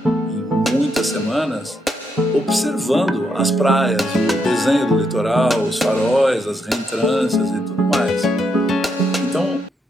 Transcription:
<<
  \new Staff \with { instrumentName = "Nylon-string guitar" } { \time 4/4 \key fis \minor \tempo 4 = 99 r1 | r2 r8 <cis' a'>16 <e' cis''>16 b'16 <cis' a'>8. | r1 | r4 <b gis'>16 b'16 <e' cis''>16 b'8 <cis' a'>4. r16 | }
  \new Staff \with { instrumentName = "Synth stab" } { \time 4/4 \key fis \minor <e a b a'>8. <e a b a'>8. <e a b a'>8 r4. <e a b a'>16 r16 | <fis a cis' gis'>8. <fis a cis' gis'>8. <fis a cis' gis'>8 <fis a cis' gis'>16 r8 <fis a cis' gis'>16 r4 | <e a b a'>8. <e a b a'>8. <e a b a'>8 r4. <e a b a'>16 r16 | <fis a cis' gis'>8. <fis a cis' gis'>8. <fis a cis' gis'>8 <fis a cis' gis'>16 r8 <fis a cis' gis'>16 r4 | }
  \new DrumStaff \with { instrumentName = "Drums" } \drummode { \time 4/4 r4 sn8 sn8 r4 sn4 | r4 ss4 r8 sn8 <ss sn>4 | r4 sn8 sn8 r4 sn4 | r4 sn4 r8 sn8 sn4 | }
>>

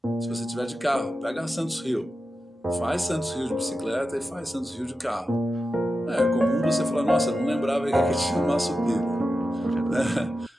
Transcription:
<<
  \new Staff \with { instrumentName = "Upright piano" } { \time 3/4 \key bes \minor \tempo 4 = 69 << { r2. | r2. | r8 bes'8 c''16 des''16 ees''8 f''4 | f''4 r2 | } \\ { r2. | r2. | r2 <c'' des''>4 | <c'' des''>4. r4. | } >> }
  \new Staff \with { instrumentName = "Upright piano" } { \time 3/4 \key bes \minor bes,4 <des' bes' c''>2 | f,4 <des' bes' c''>2 | bes,8 f8 bes8 des'8 bes4 | f,8 f8 bes8 des'8 bes4 | }
>>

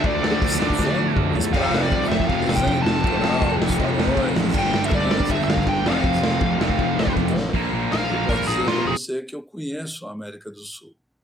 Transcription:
<<
  \new Staff \with { instrumentName = "Lead electric guitar" } { \time 4/4 \key f \lydian \tempo 4 = 160 d''2. r4 | f''8. d''8. e''8 f''8. g''8. a''8~ | a''4. r2 r8 | g''8. e''16 d''4 e''16. e''32 f''8 g''8 f''8~ |
f''2. r4 | \key bes \major r4 f''4 bes'8 aes'8 f'8 aes'8 | }
  \new Staff \with { instrumentName = "Overdriven electric guitar" } { \time 4/4 \key f \lydian <d f a d'>2.~ <d f a d'>8 r8 | <f, c f a c'>1 | <f, c f a c'>1 | <g, d g b d'>2.~ <g, d g b d'>8 <f, c f a c'>8~ |
<f, c f a c'>2.~ <f, c f a c'>8 r8 | \key bes \major <bes, f bes d' f' bes'>8 <bes, f bes d' f' bes'>8 <bes, f bes d' f' bes'>8 <bes, f bes d' f' bes'>8 <bes, f bes d' f' bes'>8 <bes, f bes d' f' bes'>8 <bes, f bes d' f' bes'>8 <bes, f bes d' f' bes'>8 | }
  \new Staff \with { instrumentName = "Distorted electric guitar" } { \clef bass \time 4/4 \key f \lydian <d a d'>4. <d a d'>2 r8 | <f, c f>2 <f, c f>2 | <f, c f>2 <f, c f>2 | <g, d g>2 <g, d g>4. <f, c f>8~ |
<f, c f>4. <f, c f>2 r8 | \key bes \major <bes, f bes>8 <bes, f bes>8 <bes, f bes>8 <bes, f bes>8 <bes, f bes>8 <bes, f bes>8 <bes, f bes>8 <bes, f bes>8 | }
  \new Staff \with { instrumentName = "Distorted electric guitar" } { \clef bass \time 4/4 \key f \lydian r1 | <f, c f>8 <f, c f>8 <f, c f>8 <f, c f>8 <f, c f>8 <f, c f>8 <f, c f>8 <f, c f>8 | <f, c f>8 <f, c f>8 <f, c f>8 <f, c f>8 <f, c f>8 <f, c f>8 <f, c f>8 <f, c f>8 | <g, d g>8 <g, d g>8 <g, d g>8 <g, d g>8 <g, d g>8 <g, d g>8 <g, d g>8 <f, c f>8 |
<f, c f>8 <f, c f>8 <f, c f>8 <f, c f>8 <f, c f>8 <f, c f>8 <f, c f>8 <f, c f>8 | \key bes \major r1 | }
  \new Staff \with { instrumentName = "Picked electric bass" } { \clef bass \time 4/4 \key f \lydian d,8 d,8 d,8 d,8 d,4 d,8 e,8 | f,,8 f,,8 c,8 f,,8 f,,8 f,,8 f,,8 f,,8 | f,,8 f,,8 f,,8 f,,8 f,,4 f,,8 a,,8 | g,,8 g,,8 d,8 g,,8 g,,8 g,,8 g,,8 f,,8 |
f,,8 f,,8 f,,8 f,,8 f,,4 f,,8 a,,8 | \key bes \major bes,,8 bes,,8 bes,,8 bes,,8 bes,,8 bes,,8 bes,8 f,,8 | }
  \new DrumStaff \with { instrumentName = "Drums" } \drummode { \time 4/4 <bd cymr>8 sn8 <bd cymr>8 sn16 bd16 <bd sn>4 <bd toml>8 tomfh8 | <cymc bd>8 sn8 <bd cymr>8 sn16 bd16 <bd cymr>8 sn16 bd16 <bd cymr>8 sn8 | <bd cymr>8 sn8 <bd cymr>8 sn16 bd16 <bd cymr>8 sn16 bd16 <bd cymr>8 sn8 | <cymc bd>8 sn8 <bd cymr>8 sn16 bd16 <bd cymr>8 sn16 bd16 <bd cymr>8 sn8 |
<bd cymr>8 sn8 <bd cymr>8 sn16 bd16 <bd cymr>8 sn16 bd16 <bd cymr>8 sn8 | <hho bd>4 <hho sn>4 <hho bd>4 <hho sn>4 | }
>>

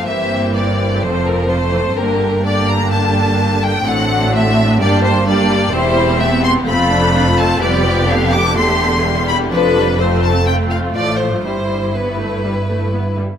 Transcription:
<<
  \new Staff \with { instrumentName = "Violin section" } { \time 4/4 \key g \dorian \tempo 4 = 126 e''4 d''4 c''8 bes'8 c''4 | bes'4 d''8 bes''8 a''4. g''8 | fis''4 e''4 d''8 c''8 d''4 | \key c \major c''4 e''8 c'''8 b''4. a''8 |
d''4 f''8 d'''8 c'''4. b''8 | b'4 c''8 a''8 g''8 f''8 d''8 c''8 | c''4 b'2~ b'8 r8 | }
  \new Staff \with { instrumentName = "Violin section" } { \time 4/4 \key g \dorian << { g'2 a'4 a'4 | g'4 g'2. | fis'2 g'4 g'4 | \key c \major g'4 g'4 a'2 |
b'4 a'2 g'4 | f'4 f'2. | e'2.~ e'8 r8 | } \\ { c'2 c'4 c'4 | d'4 d'2. | d'2 d'4 d'4 | e'4 g'4 f'4 f'4 |
g'2 g'2 | a'4 a'4 f'2 | e'2.~ e'8 r8 | } >> }
  \new Staff \with { instrumentName = "Viola section" } { \time 4/4 \key g \dorian << { bes2 a4 a4 | bes4 bes2. | c'2 bes4 bes4 | \key c \major c'8 c'4. c'8 d'8 d'8 c'8 |
b2 a4 g4 | d'4 c'4 c'4 f4 | g4 b8 a8 g8 a8 b8 g8 | } \\ { e2 f4 f8 e8 | d4 d2. | d2 g4 g4 | g4 b4 a2 |
g8 f8 d2. | f8 g8 a4 a2 | g4 r2. | } >> }
  \new Staff \with { instrumentName = "Cello section" } { \clef bass \time 4/4 \key g \dorian g,2 f,2 | g,1 | a,2 g,2 | \key c \major e,2 f,2 |
f,2 e,2 | f,2. a,4 | g,2.~ g,8 r8 | }
  \new Staff \with { instrumentName = "Double bass section" } { \clef bass \time 4/4 \key g \dorian g,,2 f,,2 | g,,1 | a,,2 g,,2 | \key c \major e,,2 f,,2 |
f,,2 e,,2 | f,,2. a,,4 | g,,2.~ g,,8 r8 | }
>>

